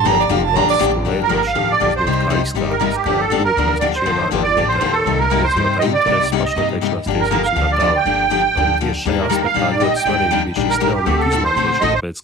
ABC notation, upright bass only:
X:1
M:4/4
L:1/8
Q:"Swing" 1/4=240
K:Gm
V:1 name="Upright bass" clef=bass
G,,,2 F,,,2 B,,,2 A,,,2 | G,,,2 G,,,2 A,,,2 B,,,2 | C,,4 G,,,4 | G,,,4 D,,4 |
G,,,2 G,,,2 A,,,2 B,,,2 | C,,4 G,,4 | C,,4 G,,4 | G,,,4 D,,4 |
G,,,4 D,,4 | E,,4 B,,,4 | E,,4 B,,,4 | D,,4 B,,,2 A,,,2 |]